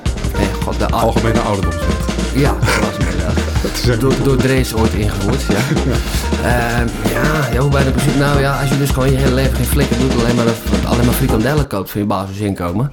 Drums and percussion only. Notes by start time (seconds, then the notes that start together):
0.06 kick, closed hi-hat
0.16 snare
0.24 kick, closed hi-hat
0.34 snare
0.42 snare, closed hi-hat
0.53 snare
0.61 kick, closed hi-hat
0.71 snare
0.80 closed hi-hat
0.89 kick
0.98 closed hi-hat
1.16 snare, closed hi-hat
1.26 closed hi-hat
1.35 snare, closed hi-hat
1.44 snare
1.54 closed hi-hat
1.63 kick
1.71 closed hi-hat
1.81 snare
1.89 snare, closed hi-hat
2.00 kick
2.08 snare, closed hi-hat
2.18 snare, closed hi-hat
2.22 snare, closed hi-hat
2.27 closed hi-hat
2.37 snare
2.45 kick, closed hi-hat
2.64 open hi-hat
2.74 closed hi-hat
2.82 snare, closed hi-hat
2.92 snare
3.01 kick, closed hi-hat
3.10 snare
3.18 kick, closed hi-hat
3.28 snare
3.37 snare, closed hi-hat
3.47 snare
3.55 kick, closed hi-hat
3.66 snare
3.74 closed hi-hat
3.84 kick
3.92 closed hi-hat
4.10 snare, closed hi-hat
4.21 closed hi-hat
4.29 closed hi-hat
4.39 snare
4.47 closed hi-hat
4.57 kick
4.66 closed hi-hat
4.76 snare
4.84 snare, closed hi-hat
4.94 kick
5.02 kick, closed hi-hat
5.13 snare
5.21 closed hi-hat
5.31 snare
5.40 closed hi-hat
5.49 snare
5.58 snare, closed hi-hat
5.67 snare
5.76 snare, closed hi-hat
5.95 kick, closed hi-hat
6.05 snare
6.14 kick, closed hi-hat
6.23 snare
6.32 snare, closed hi-hat
6.41 snare
6.50 kick, closed hi-hat
6.60 snare
6.69 closed hi-hat
6.78 kick
6.88 closed hi-hat
7.05 snare, closed hi-hat
7.15 closed hi-hat
7.23 snare, closed hi-hat
7.33 snare
7.42 closed hi-hat
7.53 kick
7.61 closed hi-hat
7.71 snare
7.79 snare, closed hi-hat
7.89 kick
7.98 snare, closed hi-hat
8.07 snare, closed hi-hat
8.11 snare, closed hi-hat
8.17 closed hi-hat
8.26 snare
8.34 kick, closed hi-hat
8.53 open hi-hat
8.62 closed hi-hat
8.71 snare, closed hi-hat
8.81 snare
8.90 kick, closed hi-hat
8.99 snare
9.07 kick, closed hi-hat
9.18 snare
9.26 snare, closed hi-hat
9.36 snare
9.44 kick, closed hi-hat
9.54 snare
9.63 closed hi-hat
9.72 kick
9.81 snare, closed hi-hat
9.91 snare, closed hi-hat
9.99 snare, closed hi-hat
10.10 snare, closed hi-hat
10.18 snare, closed hi-hat
10.28 snare, closed hi-hat
10.36 snare, closed hi-hat
10.47 snare, closed hi-hat
10.55 closed hi-hat
10.65 snare
10.73 snare, closed hi-hat
10.83 kick
10.92 snare, closed hi-hat
11.02 snare, closed hi-hat
11.10 snare, closed hi-hat
11.20 snare
11.28 kick, closed hi-hat
11.39 snare
11.47 snare
11.57 kick, closed hi-hat